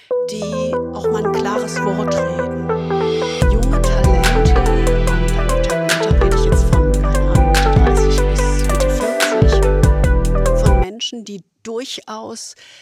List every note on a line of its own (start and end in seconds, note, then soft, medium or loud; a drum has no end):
0.11 3.39 E2 medium
0.11 3.39 E3 medium
0.11 3.39 B3 medium
0.11 3.39 G4 medium
0.11 0.40 B4 loud
0.42 0.51 D5 medium
0.52 0.71 C5 medium
0.73 1.02 B4 medium
1.04 1.22 A4 medium
1.25 1.34 G4 medium
1.35 1.53 A4 medium
1.56 1.74 B4 medium
1.76 2.05 B4 loud
2.08 2.17 D5 medium
2.18 2.36 C5 medium
2.39 2.68 B4 medium
2.59 reverse cymbal medium
2.69 2.88 A4 medium
2.91 3.00 G4 medium
3.01 3.19 A4 medium
3.22 3.40 B4 medium
3.42 4.01 E1 loud
3.42 6.70 E3 medium
3.42 6.70 E4 medium
3.42 6.70 G4 medium
3.42 3.71 B4 loud
3.42 6.70 B4 medium
3.42 kick loud
3.42 closed hi-hat medium
3.63 closed hi-hat medium
3.73 3.82 D5 medium
3.84 4.02 C5 medium
3.84 closed hi-hat medium
4.04 4.44 E1 loud
4.04 4.33 B4 medium
4.04 4.43 G5 medium
4.04 kick medium
4.04 closed hi-hat medium
4.24 clap loud
4.24 closed hi-hat medium
4.35 4.54 A4 medium
4.45 5.66 E1 loud
4.45 4.65 F#5 medium
4.45 kick loud
4.56 4.65 G4 medium
4.56 cross-stick medium
4.66 4.84 A4 medium
4.66 closed hi-hat medium
4.87 5.05 B4 medium
4.87 closed hi-hat medium
5.07 5.37 B4 loud
5.07 closed hi-hat medium
5.28 closed hi-hat medium
5.39 5.48 D5 medium
5.49 5.67 C5 medium
5.49 closed hi-hat medium
5.69 5.99 B4 medium
5.69 6.08 E5 medium
5.69 closed hi-hat medium
5.90 clap loud
5.90 closed hi-hat medium
6.00 6.19 A4 medium
6.11 6.51 E1 loud
6.11 6.31 D5 medium
6.11 kick loud
6.21 6.31 G4 medium
6.21 cross-stick medium
6.31 6.50 A4 medium
6.31 closed hi-hat medium
6.52 6.72 E1 loud
6.52 6.71 B4 medium
6.52 kick medium
6.52 open hi-hat medium
6.73 7.33 G1 loud
6.73 10.01 B3 medium
6.73 10.01 D4 medium
6.73 10.84 G4 medium
6.73 7.02 B4 loud
6.73 kick loud
6.73 closed hi-hat medium
6.94 closed hi-hat medium
7.04 7.13 D5 medium
7.14 7.33 C5 medium
7.14 closed hi-hat medium
7.35 7.75 G1 loud
7.35 7.64 B4 medium
7.35 7.74 G5 medium
7.35 kick medium
7.35 closed hi-hat medium
7.55 clap loud
7.55 closed hi-hat medium
7.66 7.84 A4 medium
7.76 8.96 G1 loud
7.76 7.96 F#5 medium
7.76 kick loud
7.87 7.96 G4 medium
7.87 cross-stick medium
7.97 8.16 A4 medium
7.97 closed hi-hat medium
8.18 8.36 B4 medium
8.18 closed hi-hat medium
8.38 8.68 B4 loud
8.38 closed hi-hat medium
8.59 closed hi-hat medium
8.64 closed hi-hat medium
8.69 8.79 D5 medium
8.69 closed hi-hat medium
8.75 closed hi-hat medium
8.80 8.98 C5 medium
8.80 closed hi-hat medium
9.00 9.29 B4 medium
9.00 9.39 E5 medium
9.00 open hi-hat medium
9.21 clap loud
9.21 closed hi-hat medium
9.32 9.50 A4 medium
9.42 9.82 G1 loud
9.42 9.61 D5 medium
9.42 kick loud
9.52 9.62 G4 medium
9.52 cross-stick medium
9.62 9.81 A4 medium
9.62 9.82 B4 medium
9.62 closed hi-hat medium
9.83 10.03 G1 loud
9.83 10.02 B4 medium
9.83 10.03 D5 medium
9.83 kick medium
9.83 closed hi-hat medium
10.04 10.64 E1 loud
10.04 10.84 E3 medium
10.04 10.84 E4 medium
10.04 10.33 B4 loud
10.04 10.84 B4 medium
10.04 kick loud
10.04 closed hi-hat medium
10.25 closed hi-hat medium
10.35 10.44 D5 medium
10.46 10.64 C5 medium
10.46 closed hi-hat medium
10.66 10.84 E1 loud
10.66 10.84 B4 medium
10.66 10.84 G5 medium
10.66 kick medium
10.66 closed hi-hat medium